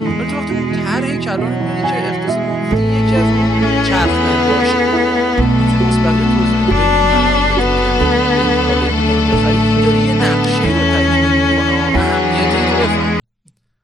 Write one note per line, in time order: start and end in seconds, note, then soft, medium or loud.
0.06 2.68 E2 medium
0.06 1.38 G#3 medium
0.29 0.69 E3 soft
0.50 0.92 B2 soft
0.71 1.13 E3 soft
0.93 1.36 B2 soft
1.15 1.59 E3 soft
1.38 1.81 B2 medium
1.38 2.30 F#3 medium
1.60 2.04 E3 soft
1.83 2.26 B2 soft
1.83 2.24 G#5 medium
2.05 2.48 E3 soft
2.27 2.70 B2 soft
2.27 2.75 G#3 medium
2.27 2.69 E5 medium
2.49 2.71 E3 soft
2.71 4.05 A1 medium
2.71 5.35 E3 medium
2.71 3.59 A3 medium
2.71 5.35 A3 medium
2.71 3.64 A3 medium
2.71 5.35 C#4 medium
2.71 5.35 G#4 medium
3.16 4.03 E4 medium
3.60 4.47 A3 soft
3.60 4.07 C#4 medium
4.04 5.33 E2 medium
4.04 5.41 B3 medium
4.04 4.91 E4 medium
4.49 5.35 A3 medium
4.92 5.36 E4 medium
5.37 6.65 B1 medium
5.37 10.59 F#3 medium
5.37 6.73 A3 loud
5.37 6.23 B3 medium
5.37 7.98 B3 medium
5.37 10.58 D4 medium
5.37 11.90 A4 medium
5.80 6.66 F#4 medium
6.24 7.11 B3 soft
6.68 7.97 F#1 medium
6.68 7.60 D4 loud
6.68 7.55 F#4 medium
7.12 7.97 B3 medium
7.56 8.90 B3 medium
7.56 7.99 F#4 medium
7.99 9.27 D2 loud
7.99 8.43 D3 medium
7.99 11.90 A3 medium
8.44 8.87 D3 medium
8.88 9.30 D3 soft
8.88 10.21 A3 loud
9.32 10.59 A1 medium
9.32 9.75 D3 medium
9.76 10.19 D3 medium
10.19 10.62 D3 medium
10.19 10.65 B3 medium
10.63 11.90 E2 medium
10.63 13.20 E3 medium
10.63 11.06 E3 medium
10.63 11.95 C#4 loud
10.63 11.93 C#4 medium
11.08 11.49 E3 soft
11.51 11.93 E3 soft
11.94 13.20 E2 medium
11.94 12.37 E3 medium
11.94 12.83 F#3 medium
11.94 13.20 B3 medium
11.94 13.20 D4 medium
11.94 13.20 G#4 loud
12.39 12.81 E3 medium
12.82 13.20 E3 soft
12.82 13.20 G#3 medium